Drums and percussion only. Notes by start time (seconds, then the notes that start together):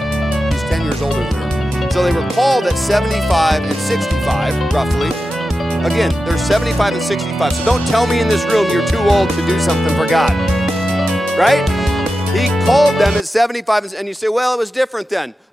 0.12 closed hi-hat
0.32 closed hi-hat
0.51 kick, closed hi-hat
0.71 kick, closed hi-hat
0.92 snare, closed hi-hat
1.11 closed hi-hat
1.31 kick, closed hi-hat
1.51 kick, closed hi-hat
1.72 closed hi-hat
1.91 kick, closed hi-hat
2.11 kick, closed hi-hat
2.30 snare, closed hi-hat
2.51 closed hi-hat
2.70 kick, snare, closed hi-hat
2.91 closed hi-hat
3.11 closed hi-hat
3.30 kick, closed hi-hat
3.51 kick, closed hi-hat
3.71 snare, closed hi-hat
3.90 closed hi-hat
4.10 kick, closed hi-hat
4.31 kick, closed hi-hat
4.51 closed hi-hat
4.71 kick, closed hi-hat
4.91 kick, closed hi-hat
5.11 snare, closed hi-hat
5.31 closed hi-hat
5.50 kick, closed hi-hat
5.70 closed hi-hat
5.90 closed hi-hat
6.10 kick, closed hi-hat
6.30 kick, closed hi-hat
6.51 snare, closed hi-hat
6.71 snare, closed hi-hat
7.50 kick, crash
7.70 kick, snare, closed hi-hat
7.90 snare, closed hi-hat
8.10 closed hi-hat
8.30 closed hi-hat
8.50 snare, closed hi-hat
8.69 closed hi-hat
8.89 kick, closed hi-hat
9.10 kick, snare, closed hi-hat
9.30 snare, closed hi-hat
9.49 closed hi-hat
9.69 snare, closed hi-hat
9.89 closed hi-hat
10.08 closed hi-hat
10.28 kick, closed hi-hat
10.48 kick, snare, closed hi-hat
10.68 snare, closed hi-hat
10.88 closed hi-hat
11.07 closed hi-hat
11.27 closed hi-hat
11.47 closed hi-hat
11.67 kick, closed hi-hat
11.87 kick, closed hi-hat
12.06 snare, closed hi-hat
12.26 closed hi-hat
12.46 closed hi-hat
12.65 closed hi-hat
12.86 closed hi-hat
13.06 kick, crash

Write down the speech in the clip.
He's 10 years older than her. So they were called at 75 and 65, roughly. Again, they're 75 and 65. So don't tell me in this room you're too old to do something for God. Right? He called them at 75, and you say, well, it was different then.